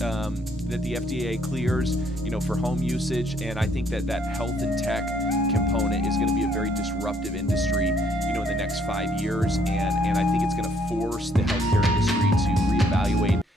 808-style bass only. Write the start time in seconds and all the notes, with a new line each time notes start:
Already playing: A#1
1.68 A#1
3.61 A#1
5.55 A#1
7.48 A#1
9.42 A#1
11.36 A#1
11.72 A#1
12.56 A#1
12.81 A#1
13.29 A#1